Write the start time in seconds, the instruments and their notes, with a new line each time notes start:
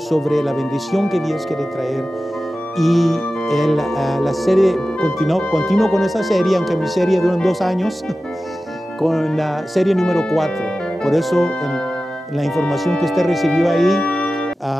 0.05 bassoon A#2, flute A#5
0.25 french horn A#3, clarinet F4, oboe D5, flute C6
0.47 bassoon A#2, flute A#5
0.67 french horn A#3, clarinet F4, oboe D5
0.88 bassoon A#2, flute G5
1.09 french horn A#3, clarinet F4, oboe D5
1.28 bassoon A2, french horn C4, clarinet F4, oboe D#5, flute F5
1.50 french horn C4, clarinet F4, oboe D#5
1.70 bassoon A2
1.91 french horn C4, clarinet F4, oboe D#5
2.12 bassoon A2
2.32 french horn C4, clarinet F4, oboe D#5, flute C6
2.52 bassoon A#2, flute D6
2.73 french horn A#3, clarinet F4, oboe D5, flute D#6
2.93 bassoon A#2, flute D6
3.14 french horn A#3, clarinet F4, oboe D5
3.34 bassoon A#2, flute C6
3.55 french horn A#3, clarinet F4, oboe D5
3.76 bassoon D2, french horn A#3, clarinet F4, oboe D5, flute A#5
3.96 french horn A#3, clarinet F4, oboe D5
4.17 bassoon D2
4.36 french horn A#3, clarinet F4, oboe D5
4.57 bassoon D2
4.76 french horn A#3, clarinet F4, oboe D5
4.96 bassoon D#2, french horn G3, clarinet G4, oboe C5, flute C6
5.16 french horn G3, clarinet G4, oboe C5, flute D6
5.37 bassoon D#2, french horn G3, clarinet G4, oboe C5, flute C6
5.56 french horn G3, clarinet G4, oboe C5
5.77 bassoon D#2, french horn G3, clarinet G4, oboe C5, flute A#5
5.97 french horn G3, clarinet G4, oboe C5
6.18 bassoon F2, french horn A3, clarinet F4, oboe C5, flute C6
6.39 french horn A3, clarinet F4, oboe C5, flute D6
6.59 bassoon F2, french horn A3, clarinet F4, oboe C5, flute C6
6.79 french horn A3, clarinet F4, oboe C5, flute A#5
6.99 bassoon F2, french horn A3, clarinet F4, oboe C5, flute A5
7.19 french horn A3, clarinet F4, oboe C5
7.39 bassoon G2, french horn A#3, clarinet D4, oboe G4, flute C6
7.60 french horn A#3, clarinet D4, oboe G4, flute A#5
7.80 bassoon D#2, french horn C4, clarinet D#4, oboe G4, flute A5
8.01 french horn C4, clarinet D#4, oboe G4, flute G5
8.22 bassoon F2, french horn C4, clarinet D#4, oboe A4, flute F5
8.43 french horn C4, clarinet D#4, oboe A4, flute A5
8.66 bassoon A#2, french horn A#3, clarinet D4, oboe F4, flute A5
8.87 french horn A#3, clarinet D4, oboe F4
9.09 bassoon A#2, french horn A#3, clarinet D4, oboe F4, flute A#5
9.30 french horn A#3, clarinet D4, oboe G4
9.52 bassoon A#2, french horn A#3, clarinet D4, oboe F4
9.74 french horn A#3, clarinet D4
9.95 bassoon A2, french horn A3, oboe A4, flute A5
10.37 bassoon G2, french horn G3, oboe G4, clarinet C5, flute G5
10.79 bassoon F2, french horn F3, oboe F4, clarinet D5, flute F5
10.98 bassoon A2, french horn A3, oboe A4, flute A5
11.20 bassoon C3, french horn C4, oboe C5, clarinet C5, flute C6
11.62 clarinet F5
12.02 clarinet E5
12.44 bassoon G2, french horn D4, oboe G4, flute A#5
12.85 flute A5
13.27 french horn D4, oboe G4, flute G5
13.67 bassoon A#2, french horn D4, oboe G4, clarinet D5, flute D6
14.08 clarinet A#4
14.49 clarinet D5